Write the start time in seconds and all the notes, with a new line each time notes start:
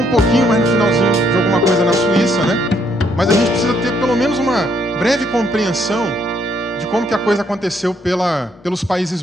Already playing: F1 F2 C4 D#4 F4 A4 C5 F5
0.16 A#1 A#2 D3 A#3 D4 F4 A4 A#4, kick, closed hi-hat
0.20 D5
0.65 closed hi-hat
1.14 closed hi-hat
1.61 D4 F4 A4 A#4 D5
1.65 snare
1.91 snare
2.16 high tom
2.43 mid tom
2.71 mid tom
3.00 floor tom
3.22 D4
3.26 A#1 A#3 D4 F4 A4 D5
3.30 A#4, snare, crash
3.37 D5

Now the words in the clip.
um pouquinho mais no finalzinho de alguma coisa na Suíça, né? mas a gente precisa ter pelo menos uma breve compreensão de como que a coisa aconteceu pela, pelos Países